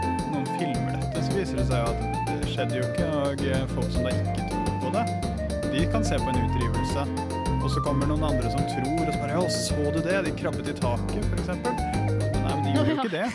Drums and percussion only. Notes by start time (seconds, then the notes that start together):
0.02 pandeiro
0.19 pandeiro
0.33 pandeiro
0.46 pandeiro
0.59 pandeiro
0.74 pandeiro
0.89 pandeiro
1.02 pandeiro
1.15 pandeiro
1.30 pandeiro
1.45 pandeiro
1.58 pandeiro
1.71 pandeiro
1.86 pandeiro
2.01 pandeiro
2.14 pandeiro
2.27 pandeiro
2.43 pandeiro
2.57 pandeiro
2.69 pandeiro
2.82 pandeiro
2.98 pandeiro
3.13 pandeiro
3.25 pandeiro
3.38 pandeiro
3.54 pandeiro
3.69 pandeiro
3.82 pandeiro
3.95 pandeiro
4.10 pandeiro
4.25 pandeiro
4.38 pandeiro
4.51 pandeiro
4.66 pandeiro
4.81 pandeiro
4.94 pandeiro
5.07 pandeiro
5.22 pandeiro
5.37 pandeiro
5.50 pandeiro
5.63 pandeiro
5.78 pandeiro
5.93 pandeiro
6.05 pandeiro
6.18 pandeiro
6.34 pandeiro
6.48 pandeiro
6.61 pandeiro
6.74 pandeiro
6.89 pandeiro
7.04 pandeiro
7.17 pandeiro
7.30 pandeiro
7.46 pandeiro
7.60 pandeiro
7.73 pandeiro
7.86 pandeiro
8.01 pandeiro
8.16 pandeiro
8.28 pandeiro
8.42 pandeiro
8.58 pandeiro
8.72 pandeiro
8.85 pandeiro
8.98 pandeiro
9.13 pandeiro
9.28 pandeiro
9.41 pandeiro
9.54 pandeiro
9.69 pandeiro
9.84 pandeiro
9.97 pandeiro
10.10 pandeiro
10.25 pandeiro
10.40 pandeiro
10.53 pandeiro
10.66 pandeiro
10.82 pandeiro
10.96 pandeiro
11.09 pandeiro
11.22 pandeiro
11.37 pandeiro
11.53 pandeiro
11.65 pandeiro
11.78 pandeiro
11.94 pandeiro
12.08 pandeiro
12.20 pandeiro
12.34 pandeiro
12.49 pandeiro
12.63 pandeiro
12.76 pandeiro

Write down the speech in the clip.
noen filmer dette, så viser det seg jo at det, det skjedde jo ikke. Og eh, folk som da ikke tror på det, de kan se på en utdrivelse. Og så kommer noen andre som tror, og bare ja, så du det? De krabbet i taket, f.eks. Og så bare nei, men de gjorde jo ikke det.